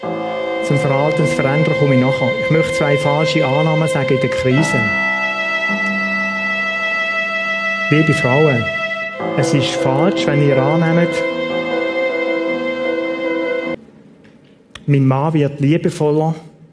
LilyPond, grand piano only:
\new Staff \with { instrumentName = "Grand piano" } { \time 6/8 \key a \minor \tempo 4. = 52 a,,4. e,4.~ | e,2. | c,4. g,4.~ | g,2. |
a,,16 <e' b'>16 c'16 <e' b'>16 <e' b'>16 e,8 <e' b'>16 c'16 <e' b'>16 <e' b'>16 e,16 | a,,16 <e' b'>16 c'16 <e' b'>16 <e' b'>16 e,8 <e' b'>16 c'16 <e' b'>16 <e' b'>16 e,16 | }